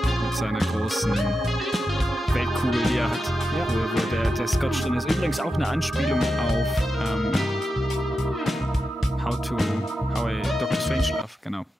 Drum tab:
HH |xxxxxxxx|xxxxxxxx|xxxxxxxx|xxxxxxxx|
SD |--o---o-|--o---o-|--o---o-|--o---o-|
BD |o------o|o------o|o------o|o------o|

HH |xxxxxxxx|
SD |--o---o-|
BD |o------o|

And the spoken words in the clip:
mit seiner großen Weltkugel, die er hat, ja. wo, wo der, der Scotch drin ist. Übrigens auch eine Anspielung auf ähm, How to How I Dr. Strangelove, genau.